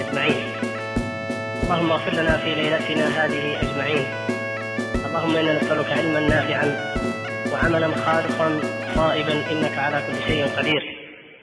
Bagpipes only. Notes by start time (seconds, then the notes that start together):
Already playing: A2 A3
0.08 E5 F#5
0.29 C#5
0.42 C#5 D5
0.55 E5
0.59 B4 C#5
0.75 A4 E5
1.95 C#5
2.12 D5
2.29 E5
2.80 C#5
2.96 D5
3.30 C#5
3.55 F#5
3.62 E5
3.94 C#5
4.12 B4
4.29 C#5
4.57 E5
4.61 C#5
4.77 D5
4.95 E5
5.45 C#5
5.62 D5
5.96 C#5
6.28 E5
6.36 F#5
6.42 E5
6.57 A5
6.61 G5
6.79 F#5
6.96 E5
7.25 C#5 F#5
7.46 D5
7.60 E5 F#5
7.71 G#5
7.75 E5 F#5
7.90 D5
7.95 E5
8.08 C#5 F#5
8.25 D5 E5
8.59 C#5 E5
8.83 G#5
8.88 F#5
8.97 E5
9.29 C#5
9.46 B4
9.62 C#5
9.91 C#5 E5
10.12 D5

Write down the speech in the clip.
أجمعين. اللهم اغفر لنا في ليلتنا هذه أجمعين. اللهم إنا نسألك علما نافعا وعملا خالصا صائبا إنك على كل شيء قدير.